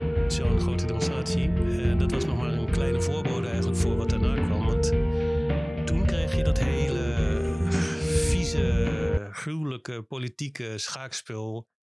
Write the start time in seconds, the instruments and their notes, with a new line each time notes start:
Already playing: steel-string acoustic guitar D#3 A#3 D4 G4, soft synth lead A#4
0.02 fingered electric bass D2
0.15 fingered electric bass D2, steel-string acoustic guitar A#3, kick, snare, open hi-hat
0.30 fingered electric bass D#2
0.44 fingered electric bass F2, steel-string acoustic guitar F3 G4, soft synth lead A4, kick, closed hi-hat
0.72 steel-string acoustic guitar D#4, closed hi-hat
0.86 fingered electric bass D#2
1.01 steel-string acoustic guitar A3, snare, closed hi-hat
1.28 fingered electric bass F2, steel-string acoustic guitar D#4, closed hi-hat
1.43 kick
1.56 steel-string acoustic guitar A3, soft synth lead F4, kick, closed hi-hat
1.84 fingered electric bass F2, steel-string acoustic guitar G4, kick, closed hi-hat
1.99 kick
2.12 fingered electric bass D#2, steel-string acoustic guitar D#4, soft synth lead G4, snare, closed hi-hat
2.39 fingered electric bass D#2, steel-string acoustic guitar A3, soft synth lead A4, closed hi-hat
2.68 fingered electric bass F2, steel-string acoustic guitar F3, soft synth lead A#4, kick, closed hi-hat
2.96 steel-string acoustic guitar D4, closed hi-hat
3.11 fingered electric bass G2
3.25 steel-string acoustic guitar A#3, soft synth lead G4, snare, closed hi-hat
3.52 fingered electric bass F2, steel-string acoustic guitar D4, closed hi-hat
3.80 steel-string acoustic guitar A#3, soft synth lead A4, kick, closed hi-hat
4.08 fingered electric bass G2, steel-string acoustic guitar A4, kick, closed hi-hat
4.23 kick
4.36 fingered electric bass F2, steel-string acoustic guitar D4, soft synth lead A4, snare, closed hi-hat
4.63 fingered electric bass D2, steel-string acoustic guitar A#3, kick, closed hi-hat
4.67 soft synth lead A#4
4.92 fingered electric bass D#2, steel-string acoustic guitar D#3 G4, kick, closed hi-hat
5.20 steel-string acoustic guitar D4, closed hi-hat
5.35 fingered electric bass D2
5.49 steel-string acoustic guitar A#3, soft synth lead D5, snare, closed hi-hat
5.76 fingered electric bass D#2, steel-string acoustic guitar D4, soft synth lead D5, closed hi-hat
5.91 kick
6.04 steel-string acoustic guitar A#3, soft synth lead C5, kick, closed hi-hat
6.33 fingered electric bass D#2, steel-string acoustic guitar G4, kick, closed hi-hat
6.47 kick
6.60 fingered electric bass D2, steel-string acoustic guitar D4, soft synth lead A#4, snare, closed hi-hat
6.88 fingered electric bass D2, steel-string acoustic guitar A#3, soft synth lead F4, closed hi-hat
7.17 fingered electric bass D#2, steel-string acoustic guitar D#3 G4, soft synth lead G4, kick, closed hi-hat
7.44 steel-string acoustic guitar D4, closed hi-hat
7.59 fingered electric bass F2
7.74 steel-string acoustic guitar A#3, soft synth lead A#4, snare, closed hi-hat
8.01 fingered electric bass D#2, steel-string acoustic guitar D4, closed hi-hat
8.15 kick
8.29 steel-string acoustic guitar A#3, kick, closed hi-hat
8.57 fingered electric bass F2, steel-string acoustic guitar G4, kick, closed hi-hat
8.72 kick
8.85 fingered electric bass D#2, steel-string acoustic guitar D4, soft synth lead A#4, snare, closed hi-hat
9.12 fingered electric bass D#2, steel-string acoustic guitar A#3, kick, snare, open hi-hat